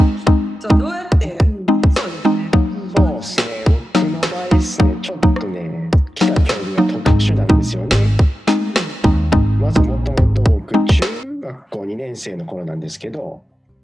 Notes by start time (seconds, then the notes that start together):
0.00 G#3 C4 D#4
0.27 G#3 C4 D#4, kick
0.70 G#3 C4 D#4, kick
1.12 kick
1.40 kick
1.68 G#3 C4 D#4
1.83 kick
1.96 cross-stick, snare
2.25 G#3 C4 D#4
2.53 F#3 A#3 D#4, kick
2.96 F#3 A#3 D#4, kick
3.38 snare
3.66 kick
3.95 F#3 A#3 D#4, snare
4.23 cross-stick, snare
4.51 F#3 A#3 D#4, kick
4.79 F#3 A#3 D#4, kick
5.23 F#3 A#3 D#4, kick
5.36 cross-stick
5.93 kick
6.21 F#3 A#3 D#4, snare
6.36 kick
6.49 cross-stick, snare
6.78 F#3 A#3 D#4
7.06 G#1 G#3 C4 D#4, kick
7.49 A#1 G#3 C4 D#4, kick
7.91 G#1, snare
8.19 kick
8.47 G#3 C4 D#4, snare
8.76 cross-stick, snare
9.04 D#2 G#3 C4 D#4, kick
9.32 G#1 G#3 C4 D#4, kick
9.76 A#1 G#3 C4 D#4, kick
10.17 G#1, kick
10.46 kick
10.74 G#3 C4 D#4
10.89 kick
11.02 cross-stick, snare